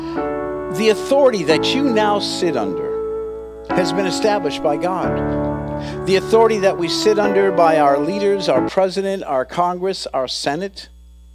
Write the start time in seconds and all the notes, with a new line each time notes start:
Already playing: D2 A2 E4
0.16 D4 F#4 A4
1.49 A2 E3 C#4 E4 A4
2.40 A4
3.70 C#4 E4 F#4
4.61 E4
5.03 D2 A2 D4 F#4 A4
5.92 F#4
6.81 E4
7.23 D4 F#4 B4
8.55 A2 E3 C#4 E4 A4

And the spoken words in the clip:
the authority that you now sit under has been established by God. The authority that we sit under by our leaders, our president, our Congress, our Senate,